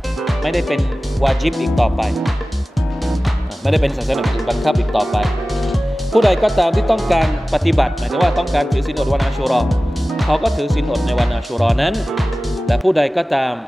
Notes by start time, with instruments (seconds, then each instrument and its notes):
0.04 analog synth bass A1, alto saxophone C5, open hi-hat, tambourine
0.16 tine electric piano C4 G4 A4 B4, alto saxophone C5, closed hi-hat
0.28 alto saxophone D5, kick, snare, clap, closed hi-hat, tambourine
0.42 cross-stick, closed hi-hat
0.54 analog synth bass A1, open hi-hat, tambourine
0.67 alto saxophone D5, closed hi-hat
0.78 kick, closed hi-hat, tambourine
0.92 cross-stick
1.03 analog synth bass G1, open hi-hat, tambourine
1.17 kick, closed hi-hat
1.28 alto saxophone C5, kick, snare, clap, closed hi-hat, tambourine
1.42 alto saxophone C5, snare
1.52 tine electric piano E3 B3 C#4 E4, open hi-hat, tambourine
1.66 analog synth bass C#2, closed hi-hat
1.78 analog synth bass C#2, kick, closed hi-hat, tambourine
2.02 analog synth bass C#2, open hi-hat, tambourine
2.15 tine electric piano E3 B3 C#4 D#4, snare, closed hi-hat
2.27 kick, snare, clap, closed hi-hat, tambourine
2.41 cross-stick, snare
2.52 analog synth bass C#2, open hi-hat, tambourine
2.66 closed hi-hat
2.76 tine electric piano E3 B3 C#4 D#4, kick, closed hi-hat, tambourine
2.90 snare
3.01 analog synth bass B1, tine electric piano E3 B3 C#4 D#4, snare, open hi-hat, tambourine
3.15 snare, closed hi-hat
3.26 kick, clap, closed hi-hat, tambourine
3.51 open hi-hat, tambourine
3.65 analog synth bass G2, snare, closed hi-hat
3.76 analog synth bass G1, kick, closed hi-hat, tambourine
3.89 clap, closed hi-hat
4.01 analog synth bass G1, open hi-hat, tambourine
4.13 tine electric piano A#3 F4 G4 A4, closed hi-hat
4.25 kick, snare, clap, closed hi-hat, tambourine
4.39 cross-stick, closed hi-hat
4.50 analog synth bass G1, snare, open hi-hat, tambourine
4.64 closed hi-hat
4.75 kick, snare, closed hi-hat, tambourine, swell
4.89 cross-stick
4.99 tine electric piano A#3 F4 G4 A#4, open hi-hat, tambourine
5.13 kick, closed hi-hat
5.24 kick, snare, clap, closed hi-hat, tambourine
5.38 tine electric piano A#3 F4 G4 C5, snare
5.49 analog synth bass G1, snare, open hi-hat, tambourine
5.56 snare, tambourine
5.63 snare, closed hi-hat, tambourine
5.69 snare, tambourine
5.74 analog synth bass F#1, synth pluck C#5, kick, closed hi-hat, tambourine
5.99 analog synth bass F#1, open hi-hat, tambourine
6.12 tine electric piano A3 E4 F#4 G#4, synth pluck E5, snare, closed hi-hat
6.23 kick, snare, clap, closed hi-hat, tambourine
6.37 cross-stick, snare
6.49 analog synth bass F#1, synth pluck E5, open hi-hat, tambourine
6.62 closed hi-hat
6.73 tine electric piano A3 E4 F#4 G#4, synth pluck C#5, kick, closed hi-hat, tambourine
6.87 snare
6.98 analog synth bass E1, tine electric piano A3 E4 F#4 G#4, open hi-hat, tambourine
7.12 synth pluck E5, closed hi-hat
7.23 kick, snare, clap, closed hi-hat, tambourine
7.37 snare
7.48 open hi-hat, tambourine
7.61 analog synth bass F#2, snare, closed hi-hat
7.73 analog synth bass A1, kick, closed hi-hat, tambourine
7.86 synth pluck F#5
7.97 analog synth bass A1, open hi-hat, tambourine
8.10 tine electric piano C4 G4 A4 B4, closed hi-hat
8.22 synth pluck C5, kick, snare, clap, closed hi-hat, tambourine
8.36 cross-stick, closed hi-hat
8.47 analog synth bass A1, open hi-hat, tambourine
8.61 synth pluck A4, closed hi-hat
8.72 kick, closed hi-hat, tambourine
8.85 cross-stick
8.97 analog synth bass G1, synth pluck B4, open hi-hat, tambourine
9.10 kick, closed hi-hat
9.21 kick, snare, clap, closed hi-hat, tambourine
9.35 synth pluck G#4, snare
9.45 tine electric piano E3 B3 C#4 E4, open hi-hat, tambourine
9.60 analog synth bass C#2, closed hi-hat
9.71 analog synth bass C#2, synth pluck B4, kick, closed hi-hat, tambourine
9.96 analog synth bass C#2, open hi-hat, tambourine
10.09 tine electric piano E3 B3 C#4 D#4, synth pluck D#5, snare, closed hi-hat
10.20 kick, snare, clap, closed hi-hat, tambourine
10.34 cross-stick, snare
10.45 analog synth bass C#2, synth pluck D#5, open hi-hat, tambourine
10.59 closed hi-hat
10.70 tine electric piano E3 B3 C#4 D#4, synth pluck B4, kick, closed hi-hat, tambourine
10.84 snare
10.95 analog synth bass B1, tine electric piano E3 B3 C#4 D#4, open hi-hat, tambourine
11.08 synth pluck D#5, closed hi-hat
11.19 kick, snare, clap, closed hi-hat, tambourine
11.33 snare
11.45 open hi-hat, tambourine
11.58 analog synth bass G2, snare, closed hi-hat
11.69 analog synth bass G1, kick, closed hi-hat, tambourine
11.83 synth pluck E5
11.94 analog synth bass G1, open hi-hat, tambourine
12.06 tine electric piano A#3 F4 G4 A4, closed hi-hat
12.18 synth pluck A#4, kick, snare, clap, closed hi-hat, tambourine
12.32 cross-stick, closed hi-hat
12.44 analog synth bass G1, open hi-hat, tambourine
12.57 synth pluck G4, closed hi-hat
12.69 kick, closed hi-hat, tambourine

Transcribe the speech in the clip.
ไม่ได้เป็นวาจิบอีกต่อไปไม่ได้เป็นศาสนาบังคับอีกต่อไปผู้ใดก็ตามที่ต้องการปฏิบัติ หมายถึงว่าต้องการถือศีลอดวันอาชูราะเขาก็ถือศีลอดในวันอาชูราะนั้นและผู้ใดก็ตาม